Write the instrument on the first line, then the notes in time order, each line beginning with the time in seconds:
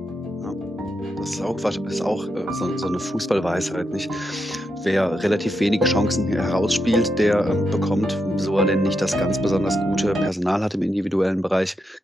felt piano
Already playing: F2 F3 A3 A4 D5 C6
0.08 C3 D5
0.24 A3 A4
0.43 D4 A#4
0.61 A3 D5
0.78 G2 A#5
0.99 A#3 G4
1.17 D3 A#5
1.37 A#3 D5
1.53 D3 G4
1.72 G3 D5
1.91 A#3 G4
2.10 D4 A4
2.27 A#3 D5
2.47 C3 D6
2.65 D4 G4
2.82 C4 D6
3.00 D4 D#5
3.19 C4 G4
3.35 D#3 D#5
3.54 D4 G4
3.73 D#4 A4
3.91 D4 D#5
4.09 D3 C6
4.31 C4 A#4
4.51 A#3 C6
4.69 C4 F5
4.90 A#3 A#4
5.08 F3 F5
5.26 C4 A4 A#4
5.46 C5
5.52 A#4
5.65 C4 F5
5.81 F1 F2 C5
6.12 F3 A3 D4
6.40 F3 A3 D4 D5
6.66 F3 A3 D4
6.93 F3 A3 D4 C5
7.22 F3 A3 D4
7.46 G1 G2 A#4
7.75 D3 G3 D4
8.03 D3 G3 D4 D5
8.30 D3 G3 D4
8.59 D3 G3 D4 C5
8.86 D3 G3 D4 D5
9.12 C2 D#5
9.40 D#3 G3 D4
9.66 D#3 G3 D4 F5
9.92 D#3 G3 D4
10.15 D#3 G3 D4 D#5